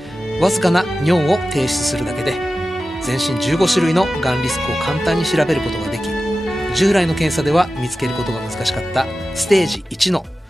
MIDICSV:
0, 0, Header, 1, 5, 480
1, 0, Start_track
1, 0, Tempo, 491400
1, 81, Time_signature, 2, 2, 24, 8
1, 5839, Tempo, 508044
1, 7759, Tempo, 492207
1, 9458, End_track
2, 0, Start_track
2, 0, Title_t, "Violin"
2, 0, Program_c, 0, 40
2, 81, Note_on_c, 0, 69, 57
2, 772, Note_off_c, 0, 69, 0
2, 808, Note_on_c, 0, 67, 51
2, 886, Note_off_c, 0, 67, 0
2, 1062, Note_on_c, 0, 66, 57
2, 1535, Note_on_c, 0, 62, 52
2, 1549, Note_off_c, 0, 66, 0
2, 2009, Note_off_c, 0, 62, 0
2, 2015, Note_on_c, 0, 74, 46
2, 2265, Note_on_c, 0, 78, 39
2, 2279, Note_off_c, 0, 74, 0
2, 2489, Note_off_c, 0, 78, 0
2, 2495, Note_on_c, 0, 85, 41
2, 2732, Note_on_c, 0, 82, 39
2, 2747, Note_off_c, 0, 85, 0
2, 2962, Note_off_c, 0, 82, 0
2, 2968, Note_on_c, 0, 86, 46
2, 3214, Note_on_c, 0, 83, 41
2, 3228, Note_off_c, 0, 86, 0
2, 3455, Note_on_c, 0, 86, 42
2, 3470, Note_off_c, 0, 83, 0
2, 3695, Note_on_c, 0, 83, 46
2, 3709, Note_off_c, 0, 86, 0
2, 3925, Note_off_c, 0, 83, 0
2, 3931, Note_on_c, 0, 83, 47
2, 4402, Note_on_c, 0, 80, 49
2, 4417, Note_off_c, 0, 83, 0
2, 4870, Note_on_c, 0, 81, 49
2, 4884, Note_off_c, 0, 80, 0
2, 5348, Note_off_c, 0, 81, 0
2, 5354, Note_on_c, 0, 83, 48
2, 5828, Note_off_c, 0, 83, 0
2, 5836, Note_on_c, 0, 81, 52
2, 6276, Note_off_c, 0, 81, 0
2, 6310, Note_on_c, 0, 81, 44
2, 6781, Note_off_c, 0, 81, 0
2, 6789, Note_on_c, 0, 81, 40
2, 7265, Note_off_c, 0, 81, 0
2, 7277, Note_on_c, 0, 80, 43
2, 7353, Note_off_c, 0, 80, 0
2, 7509, Note_on_c, 0, 81, 45
2, 7746, Note_off_c, 0, 81, 0
2, 7752, Note_on_c, 0, 76, 45
2, 8237, Note_on_c, 0, 73, 42
2, 8252, Note_off_c, 0, 76, 0
2, 9184, Note_off_c, 0, 73, 0
2, 9190, Note_on_c, 0, 71, 46
2, 9458, Note_off_c, 0, 71, 0
2, 9458, End_track
3, 0, Start_track
3, 0, Title_t, "Violin"
3, 0, Program_c, 1, 40
3, 84, Note_on_c, 1, 81, 53
3, 773, Note_off_c, 1, 81, 0
3, 813, Note_on_c, 1, 79, 46
3, 1049, Note_off_c, 1, 79, 0
3, 1057, Note_on_c, 1, 78, 51
3, 1527, Note_off_c, 1, 78, 0
3, 1542, Note_on_c, 1, 74, 55
3, 2009, Note_off_c, 1, 74, 0
3, 2019, Note_on_c, 1, 78, 54
3, 2731, Note_on_c, 1, 76, 50
3, 2745, Note_off_c, 1, 78, 0
3, 2977, Note_on_c, 1, 74, 58
3, 2992, Note_off_c, 1, 76, 0
3, 3457, Note_on_c, 1, 71, 53
3, 3472, Note_off_c, 1, 74, 0
3, 3922, Note_off_c, 1, 71, 0
3, 3928, Note_on_c, 1, 83, 63
3, 3975, Note_off_c, 1, 83, 0
3, 4043, Note_on_c, 1, 81, 55
3, 4090, Note_off_c, 1, 81, 0
3, 4159, Note_on_c, 1, 83, 66
3, 4396, Note_on_c, 1, 85, 67
3, 4411, Note_off_c, 1, 83, 0
3, 4746, Note_on_c, 1, 83, 60
3, 4761, Note_off_c, 1, 85, 0
3, 4848, Note_off_c, 1, 83, 0
3, 4854, Note_on_c, 1, 81, 62
3, 4972, Note_off_c, 1, 81, 0
3, 4978, Note_on_c, 1, 80, 58
3, 5095, Note_off_c, 1, 80, 0
3, 5101, Note_on_c, 1, 78, 58
3, 5179, Note_off_c, 1, 78, 0
3, 5341, Note_on_c, 1, 76, 62
3, 5711, Note_on_c, 1, 74, 58
3, 5726, Note_off_c, 1, 76, 0
3, 5823, Note_off_c, 1, 74, 0
3, 5829, Note_on_c, 1, 81, 60
3, 6300, Note_on_c, 1, 78, 61
3, 6314, Note_off_c, 1, 81, 0
3, 6778, Note_on_c, 1, 76, 49
3, 6793, Note_off_c, 1, 78, 0
3, 7513, Note_off_c, 1, 76, 0
3, 7521, Note_on_c, 1, 80, 48
3, 7597, Note_off_c, 1, 80, 0
3, 7759, Note_on_c, 1, 83, 58
3, 8005, Note_on_c, 1, 81, 49
3, 8020, Note_off_c, 1, 83, 0
3, 8231, Note_off_c, 1, 81, 0
3, 8237, Note_on_c, 1, 78, 55
3, 8719, Note_on_c, 1, 76, 47
3, 8733, Note_off_c, 1, 78, 0
3, 9191, Note_on_c, 1, 80, 56
3, 9205, Note_off_c, 1, 76, 0
3, 9426, Note_off_c, 1, 80, 0
3, 9458, End_track
4, 0, Start_track
4, 0, Title_t, "Viola"
4, 0, Program_c, 2, 41
4, 92, Note_on_c, 2, 69, 62
4, 822, Note_on_c, 2, 67, 64
4, 836, Note_off_c, 2, 69, 0
4, 1060, Note_on_c, 2, 66, 65
4, 1074, Note_off_c, 2, 67, 0
4, 1528, Note_off_c, 2, 66, 0
4, 1534, Note_on_c, 2, 62, 63
4, 2015, Note_on_c, 2, 66, 66
4, 2029, Note_off_c, 2, 62, 0
4, 2736, Note_on_c, 2, 64, 65
4, 2750, Note_off_c, 2, 66, 0
4, 2971, Note_on_c, 2, 62, 67
4, 2985, Note_off_c, 2, 64, 0
4, 3448, Note_on_c, 2, 59, 75
4, 3463, Note_off_c, 2, 62, 0
4, 3917, Note_off_c, 2, 59, 0
4, 3923, Note_on_c, 2, 71, 73
4, 4046, Note_on_c, 2, 69, 66
4, 4060, Note_off_c, 2, 71, 0
4, 4157, Note_on_c, 2, 71, 68
4, 4172, Note_off_c, 2, 69, 0
4, 4389, Note_on_c, 2, 73, 78
4, 4403, Note_off_c, 2, 71, 0
4, 4757, Note_on_c, 2, 71, 69
4, 4772, Note_off_c, 2, 73, 0
4, 4869, Note_off_c, 2, 71, 0
4, 4875, Note_on_c, 2, 69, 85
4, 4997, Note_on_c, 2, 68, 67
4, 5012, Note_off_c, 2, 69, 0
4, 5110, Note_off_c, 2, 68, 0
4, 5116, Note_on_c, 2, 66, 66
4, 5351, Note_off_c, 2, 66, 0
4, 5355, Note_on_c, 2, 64, 78
4, 5710, Note_off_c, 2, 64, 0
4, 5721, Note_on_c, 2, 62, 58
4, 5769, Note_off_c, 2, 62, 0
4, 5845, Note_on_c, 2, 69, 74
4, 6307, Note_on_c, 2, 66, 66
4, 6321, Note_off_c, 2, 69, 0
4, 6785, Note_off_c, 2, 66, 0
4, 6791, Note_on_c, 2, 64, 59
4, 7505, Note_off_c, 2, 64, 0
4, 7757, Note_on_c, 2, 71, 52
4, 8006, Note_on_c, 2, 69, 43
4, 8021, Note_off_c, 2, 71, 0
4, 8250, Note_on_c, 2, 66, 56
4, 8265, Note_off_c, 2, 69, 0
4, 8724, Note_on_c, 2, 64, 45
4, 8738, Note_off_c, 2, 66, 0
4, 9200, Note_off_c, 2, 64, 0
4, 9210, Note_on_c, 2, 68, 54
4, 9288, Note_off_c, 2, 68, 0
4, 9458, End_track
5, 0, Start_track
5, 0, Title_t, "Cello"
5, 0, Program_c, 3, 42
5, 82, Note_on_c, 3, 45, 55
5, 772, Note_off_c, 3, 45, 0
5, 810, Note_on_c, 3, 43, 53
5, 1054, Note_on_c, 3, 42, 54
5, 1068, Note_off_c, 3, 43, 0
5, 1535, Note_off_c, 3, 42, 0
5, 1542, Note_on_c, 3, 38, 50
5, 2009, Note_off_c, 3, 38, 0
5, 2022, Note_on_c, 3, 47, 62
5, 2421, Note_off_c, 3, 47, 0
5, 2497, Note_on_c, 3, 42, 54
5, 2897, Note_off_c, 3, 42, 0
5, 2974, Note_on_c, 3, 47, 61
5, 3373, Note_off_c, 3, 47, 0
5, 3445, Note_on_c, 3, 47, 61
5, 3846, Note_off_c, 3, 47, 0
5, 3922, Note_on_c, 3, 38, 56
5, 4404, Note_on_c, 3, 40, 51
5, 4418, Note_off_c, 3, 38, 0
5, 4873, Note_on_c, 3, 37, 58
5, 4887, Note_off_c, 3, 40, 0
5, 5348, Note_on_c, 3, 38, 52
5, 5363, Note_off_c, 3, 37, 0
5, 5829, Note_off_c, 3, 38, 0
5, 5835, Note_on_c, 3, 37, 54
5, 6313, Note_on_c, 3, 38, 48
5, 6327, Note_off_c, 3, 37, 0
5, 6784, Note_off_c, 3, 38, 0
5, 6790, Note_on_c, 3, 40, 45
5, 7265, Note_off_c, 3, 40, 0
5, 7273, Note_on_c, 3, 40, 39
5, 7349, Note_off_c, 3, 40, 0
5, 7757, Note_on_c, 3, 47, 54
5, 7985, Note_off_c, 3, 47, 0
5, 7995, Note_on_c, 3, 45, 40
5, 8237, Note_off_c, 3, 45, 0
5, 8242, Note_on_c, 3, 42, 49
5, 8720, Note_on_c, 3, 40, 44
5, 8734, Note_off_c, 3, 42, 0
5, 9198, Note_on_c, 3, 44, 47
5, 9213, Note_off_c, 3, 40, 0
5, 9423, Note_off_c, 3, 44, 0
5, 9458, End_track
0, 0, End_of_file